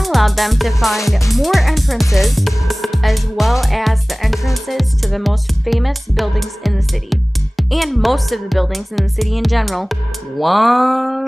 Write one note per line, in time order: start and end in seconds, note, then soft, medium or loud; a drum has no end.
0.05 closed hi-hat soft
0.14 kick loud
0.14 closed hi-hat loud
0.14 closed hi-hat medium
0.28 closed hi-hat soft
0.38 closed hi-hat medium
0.38 open hi-hat medium
0.51 0.58 G1 medium
0.51 closed hi-hat soft
0.61 kick loud
0.61 cross-stick loud
0.61 snare loud
0.61 closed hi-hat medium
0.74 0.81 G1 medium
0.74 snare soft
0.84 snare medium
0.84 closed hi-hat medium
0.84 open hi-hat medium
0.90 snare medium
0.90 closed hi-hat medium
0.98 snare medium
0.98 closed hi-hat medium
1.02 snare medium
1.02 closed hi-hat medium
1.07 kick loud
1.07 closed hi-hat medium
1.21 1.28 G1 loud
1.21 snare loud
1.21 closed hi-hat soft
1.21 closed hi-hat medium
1.31 1.40 F1 medium
1.31 open hi-hat medium
1.44 closed hi-hat medium
1.44 closed hi-hat soft
1.53 kick loud
1.53 snare loud
1.53 closed hi-hat medium
1.67 closed hi-hat soft
1.76 1.87 G1 loud
1.76 kick medium
1.76 closed hi-hat medium
1.76 open hi-hat medium
1.91 closed hi-hat soft
2.00 kick loud
2.00 snare loud
2.00 closed hi-hat medium
2.07 snare medium
2.07 closed hi-hat medium
2.14 2.21 G1 loud
2.14 snare medium
2.14 closed hi-hat medium
2.14 closed hi-hat soft
2.19 snare medium
2.19 closed hi-hat medium
2.24 2.33 G1 loud
2.24 closed hi-hat medium
2.24 open hi-hat medium
2.37 2.53 G2 loud
2.37 closed hi-hat soft
2.46 kick loud
2.46 cross-stick loud
2.46 snare loud
2.46 closed hi-hat loud
2.46 closed hi-hat medium
2.61 2.67 A#1 medium
2.70 cross-stick medium
2.70 closed hi-hat medium
2.70 open hi-hat medium
2.84 cross-stick medium
2.84 closed hi-hat soft
2.93 kick loud
2.93 closed hi-hat medium
3.07 3.14 G1 medium
3.07 snare soft
3.17 3.26 F1 medium
3.17 closed hi-hat medium
3.40 kick loud
3.40 snare loud
3.40 closed hi-hat medium
3.54 snare soft
3.63 3.73 G1 loud
3.63 closed hi-hat medium
3.86 kick loud
3.86 closed hi-hat medium
4.01 closed hi-hat soft
4.10 closed hi-hat medium
4.23 4.30 G1 medium
4.23 closed hi-hat soft
4.33 kick loud
4.33 cross-stick loud
4.33 snare loud
4.33 closed hi-hat medium
4.46 4.53 G1 medium
4.46 snare soft
4.56 closed hi-hat medium
4.56 closed hi-hat loud
4.70 closed hi-hat soft
4.80 kick loud
4.93 5.00 G1 medium
5.03 5.12 F1 medium
5.03 closed hi-hat medium
5.26 kick loud
5.49 5.59 G1 loud
5.49 kick medium
5.49 closed hi-hat medium
5.73 kick loud
5.96 closed hi-hat medium
6.09 6.16 G1 medium
6.19 kick loud
6.19 cross-stick loud
6.33 6.40 G1 medium
6.42 closed hi-hat loud
6.66 kick loud
6.79 6.86 G1 medium
6.89 6.99 F1 medium
6.89 closed hi-hat medium
7.12 kick loud
7.35 7.45 G1 loud
7.35 closed hi-hat loud
7.59 kick loud
7.82 closed hi-hat medium
7.95 8.02 G1 medium
8.05 kick loud
8.05 cross-stick loud
8.19 8.26 G1 medium
8.28 closed hi-hat medium
8.52 kick loud
8.75 closed hi-hat medium
8.98 kick loud
9.21 kick medium
9.21 closed hi-hat medium
9.45 kick loud
9.68 closed hi-hat medium
9.91 kick loud
9.91 cross-stick loud
10.14 closed hi-hat medium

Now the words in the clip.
allowed them to find more entrances, as well as the entrances to the most famous buildings in the city, and most of the buildings in the city in general, what?